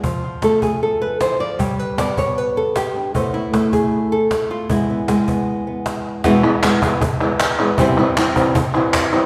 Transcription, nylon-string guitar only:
0.03 F3
0.24 F4
0.43 A3 A4
0.63 G#4
0.83 A4
1.02 B4
1.20 E3 C5
1.40 F3 D5
1.59 G3 C#5
1.79 B4
1.98 B3 D5
2.18 C#5
2.38 B4
2.57 A4
2.77 G4
2.96 D4
3.14 A2 A3 B3 C5
3.34 E4
3.54 A3
3.73 G#4
4.12 A4
4.32 A3
4.51 F4
4.70 E2 G#3 B3 E4
4.90 B3
5.08 G#3
5.28 B3
5.67 B3
6.24 E2 B2 E3 G#3 B3 E4
6.43 E3 G#3 B3 E4
6.63 E3 G#3 B3 E4
6.82 E3 G#3 B3 E4
7.02 muted nylon-string guitar stroke
7.21 E3 G#3 B3 E4
7.60 E3 G#3 B3 E4
7.79 E2 C3 E3 G3 C4 E4
7.99 E3 G3 C4 E4
8.17 E3 G3 C4 E4
8.36 E3 G3 C4 E4
8.56 muted nylon-string guitar stroke
8.75 E3 G3 C4 E4
9.13 E3 G3 C4 E4

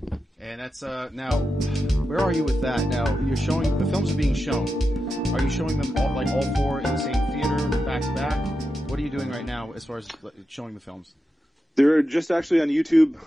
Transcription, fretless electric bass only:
1.31 G1
1.89 D2
2.18 A#1
2.77 G1
3.21 G1
3.64 G1
4.22 D2
4.52 A#1
5.25 A#1
5.68 G1
5.97 C2
6.55 G1
6.84 D#2
7.43 C2
7.87 C2
8.30 D2
8.88 A1
9.17 G2
9.76 D2
9.91 D2
10.34 C2

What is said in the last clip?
And that's uh now where are you with that? Now you're showing the films are being shown. Are you showing them all, like all four in the same theater back to back? What are you doing right now as far as showing the films? They're just actually on YouTube.